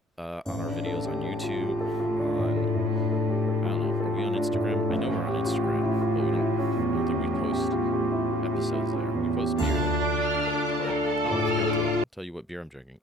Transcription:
0.45 A1 A2, triangle
0.66 D4
0.86 A4
1.05 G4
1.24 A4
1.43 F4
1.63 G4
1.80 A4
2.00 F4
2.19 D4
2.38 A2
2.57 A4
2.75 A2
2.95 D4
3.12 A4
3.30 G4
3.48 A4
3.65 F4
3.82 G4
4.00 A4
4.18 F4
4.35 D4
4.53 A2
4.72 A4
4.89 A1 A2
5.08 C#4
5.27 G4
5.45 F4
5.64 G4
5.83 E4
6.01 F4
6.20 G4
6.39 E4
6.58 C#4
6.77 E2
6.94 G4
7.14 E2
7.33 C#4
7.52 G4
7.72 F4
7.93 G4
8.12 E4
8.32 F4
8.53 G4
8.73 E4
8.92 C#4
9.14 E2
9.37 G4
9.58 D2 A3 D4 F4 F5 A5, triangle
9.79 A5
10.01 D4 D6
10.24 F6
10.47 A4 D6
10.70 A5
10.84 A#4
10.90 D4 A4 F5
11.10 A5
11.31 A2 D6
11.50 F6
11.68 D4 F4 D6
11.87 A5

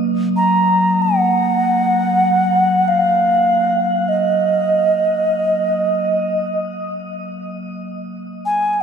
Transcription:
Already playing: F#3 A#3
0.36 A#5
1.02 F#5
2.88 F5
4.09 D#5
8.46 G#5
8.73 G#5

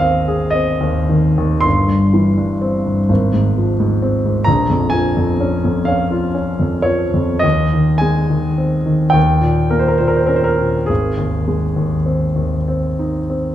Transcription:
Already playing: G#1 D#2 D#3 C4 D#5
0.00 C4 F5
0.28 G#4
0.51 C4 D#5
0.81 D#2
1.09 D#3
1.38 D#2
1.60 G1 C6
1.88 G2
2.14 E3
2.38 G2
2.62 C4
2.86 G2
3.09 G#1
3.34 G#2
3.58 F3
3.80 G#2
4.02 C4
4.25 G#2
4.44 A#1 A#5
4.70 F2
4.90 F3 G#5
5.17 F2
5.40 C#4
5.65 F2
5.85 C#4 F5
6.11 F4
6.35 C#4
6.60 F2
6.82 F3 C#5
7.14 F2
7.39 D#2 D#5
7.74 D#3
7.98 G#3 G#5
8.30 D#3
8.58 C4
8.86 D#3
9.10 D#2 G5
9.41 A#2
9.70 A#3 A#4
9.79 C5
9.88 A#4
9.98 A#2 C5
10.08 A#4
10.17 C5
10.27 C#4 A#4
10.36 C5
10.44 A#4
10.58 A#2
10.86 G#1 G#4
11.17 D#2
11.48 G#3
11.76 D#2
12.06 C4
12.36 D#2
12.68 C4
12.99 D#4
13.30 C4

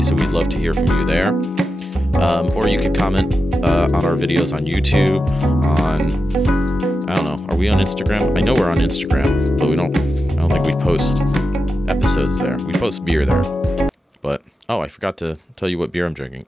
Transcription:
Already playing: D#2 C#3 G#3 D#4 E4 F#4 G#4 B4
0.04 C#4, maracas
0.18 G1 G3 D4 F4 A4 B4, finger snap, snare, closed hi-hat, maracas
0.21 finger snap
0.39 C#4, maracas
0.53 F1, muted clean electric guitar stroke, closed hi-hat
0.73 B3, closed hi-hat, maracas
0.87 F#1 F#3 C#4 E4 G#4 B4, kick, closed hi-hat, maracas
1.09 maracas
1.21 closed hi-hat, maracas
1.26 B3
1.43 closed hi-hat, maracas
1.57 finger snap, snare, closed hi-hat, maracas
1.60 C#4, finger snap
1.78 maracas
1.92 C#2, muted clean electric guitar stroke, closed hi-hat, maracas
2.14 F#2 F#3 B3 C#4 E4 G#4 C#5, kick, maracas
2.28 muted clean electric guitar stroke, closed hi-hat, maracas
2.48 kick, snare, maracas
2.61 F#1 F#3 B3 C#4 E4 G#4 B4, closed hi-hat, maracas
2.84 C#4, maracas
2.97 finger snap, snare, closed hi-hat, maracas
3.00 finger snap
3.18 C#4, kick, maracas
3.31 muted clean electric guitar stroke, kick, closed hi-hat, maracas
3.52 B3, kick, closed hi-hat, maracas
3.66 C#2 C#3 G#3 C#4 D#4 E4 F#4 B4, kick, closed hi-hat, maracas
3.89 maracas
4.00 B3, snare, closed hi-hat
4.22 maracas
4.36 C#4, finger snap, snare, closed hi-hat, maracas
4.39 finger snap
4.57 maracas
4.72 C#2, muted clean electric guitar stroke, closed hi-hat
4.92 C#3 G#3 B3 D#4 E4 F#4 C#5, kick, snare, maracas
5.06 muted clean electric guitar stroke, closed hi-hat, maracas
5.27 kick, maracas
5.41 D#2 C#3 G#3 B3 D#4 E4 F#4 G#4, closed hi-hat, maracas
5.62 C#4, maracas
5.77 G1 G3 D4 F4 A4 A#4, finger snap, snare, closed hi-hat, maracas
5.79 finger snap
5.86 B4
5.97 C#4, maracas
6.10 F1, closed hi-hat
6.14 muted clean electric guitar stroke
6.30 closed hi-hat, maracas
6.35 B3
6.45 F#1 F#3 C#4 E4 G#4 B4, kick, closed hi-hat, maracas
6.67 maracas
6.80 B3, snare, closed hi-hat
7.01 maracas
7.15 C#4, finger snap, snare, closed hi-hat, maracas
7.18 finger snap
7.37 maracas
7.51 C#2, muted clean electric guitar stroke, closed hi-hat
7.71 F#2 F#3 B3 C#4 E4 G#4 B4, kick, snare, maracas
7.85 muted clean electric guitar stroke, closed hi-hat, maracas
8.06 kick, maracas
8.19 F#1 F#3 B3 C#4 E4 G#4 B4, closed hi-hat, maracas
8.42 C#4, maracas
8.56 G#1, finger snap, snare, closed hi-hat, maracas
8.58 finger snap
8.75 G#1 C#4, kick, maracas
8.90 muted clean electric guitar stroke, closed hi-hat
9.10 C2 B3, kick, closed hi-hat, maracas
9.24 C#2 C#3 G#3 C#4 D#4 E4 F#4 B4, kick, closed hi-hat, maracas
9.45 maracas
9.59 B3, snare, closed hi-hat
9.80 maracas
9.94 C#2 C#4, finger snap, snare, closed hi-hat, maracas
10.16 maracas
10.29 E2, muted clean electric guitar stroke, closed hi-hat
10.50 C#3 G#3 B3 D#4 E4 F#4 C#5, kick, snare, maracas
10.64 muted clean electric guitar stroke, closed hi-hat, maracas
10.85 kick, maracas
10.98 F#1 C#3 G#3 B3 D#4 E4 F#4 C#5, closed hi-hat, maracas
11.20 C#4, maracas
11.33 G1 G3 D4 F4 A4 B4, finger snap, snare, closed hi-hat, maracas
11.37 finger snap
11.54 C#4, maracas
11.68 F1, muted clean electric guitar stroke, closed hi-hat
11.88 B3, closed hi-hat, maracas
12.03 F#1 F#3 C#4 E4 G#4 B4, kick, closed hi-hat, maracas
12.25 maracas
12.37 B3, closed hi-hat
12.59 closed hi-hat, maracas
12.73 C#4, finger snap, snare, closed hi-hat, maracas
12.95 maracas
13.09 C#2, muted clean electric guitar stroke, closed hi-hat
13.28 F#2 F#3 B3 C#4 E4 G#4 C#5, kick, maracas
13.43 muted clean electric guitar stroke, closed hi-hat, maracas
13.64 kick, snare, maracas
13.77 F#1 F#3 C#4 E4 G#4 C#5, closed hi-hat, maracas

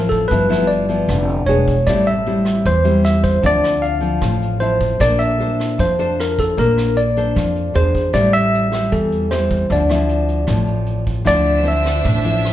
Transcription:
Already playing: A1 A2 F3 C4 E4 A#4
0.09 A4, kick, closed hi-hat
0.28 G1 G2 F3 B3 B4, kick, closed hi-hat
0.32 E4
0.49 F3 B3 E4, cross-stick, closed hi-hat
0.67 D5, closed hi-hat
0.89 F3 B3 E4, closed hi-hat
1.07 F1 D3, kick, cross-stick, closed hi-hat
1.29 closed hi-hat
1.46 E1 B3 D4 G#4 C#5, closed hi-hat
1.68 kick, closed hi-hat
1.87 A1 A2 G3 C4 E4 D5, kick, cross-stick, closed hi-hat
2.06 E5, closed hi-hat
2.26 G3 C4 E4, closed hi-hat
2.45 cross-stick, closed hi-hat
2.65 E2 E3 C5, kick, closed hi-hat
2.84 G3 C4 E4, closed hi-hat
3.04 E5, cross-stick, closed hi-hat
3.23 C5, kick, closed hi-hat
3.42 D2 D3 F3 C4 E4, kick, closed hi-hat
3.46 D5
3.64 cross-stick, closed hi-hat
3.82 F5, closed hi-hat
4.01 F3 C4, closed hi-hat
4.21 A1 A2, kick, cross-stick, closed hi-hat
4.42 closed hi-hat
4.60 F3 C4 E4 C5, closed hi-hat
4.81 kick, closed hi-hat
4.99 A#1 A#3 D4 A4 C5 D5, kick, cross-stick, closed hi-hat
5.19 E5, closed hi-hat
5.39 D4 A4 C5, closed hi-hat
5.60 cross-stick, closed hi-hat
5.78 F2 F3 C5, kick, closed hi-hat
5.99 D4 A4 C5, closed hi-hat
6.20 A#4, cross-stick, closed hi-hat
6.39 A4, kick, closed hi-hat
6.57 A#1 A#3 D4 A#4 C5, kick, closed hi-hat
6.77 cross-stick, closed hi-hat
6.97 D5, closed hi-hat
7.17 D4 A4 C5, closed hi-hat
7.35 F2 F3, kick, cross-stick, closed hi-hat
7.56 closed hi-hat
7.74 E2 D4 G#4 C5, closed hi-hat
7.94 kick, closed hi-hat
8.13 A1 A2 G3 C4 E4 D5, kick, cross-stick, closed hi-hat
8.33 E5, closed hi-hat
8.54 closed hi-hat
8.71 G3 C4 E4, cross-stick, closed hi-hat
8.92 E2 E3 A4, kick, closed hi-hat
9.12 closed hi-hat
9.31 G3 C4 E4 C5, cross-stick, closed hi-hat
9.51 kick, closed hi-hat
9.70 D2 D3 F3 C4 E4 D5, kick, closed hi-hat
9.89 F3 C4 E4, cross-stick, closed hi-hat
10.09 closed hi-hat
10.28 closed hi-hat
10.47 A1 A2 F3 C4 E4, kick, cross-stick, closed hi-hat
10.67 closed hi-hat
10.86 closed hi-hat
11.07 kick, closed hi-hat
11.25 D2 D3 F3 C4 D4 E4 C5 D5 E5, kick, cross-stick, closed hi-hat
11.46 closed hi-hat
11.63 F3 C4 E4, closed hi-hat
11.68 E5
11.85 cross-stick, closed hi-hat
12.04 A1 A2, kick, closed hi-hat
12.24 F3 C4 E4, closed hi-hat
12.45 cross-stick, closed hi-hat

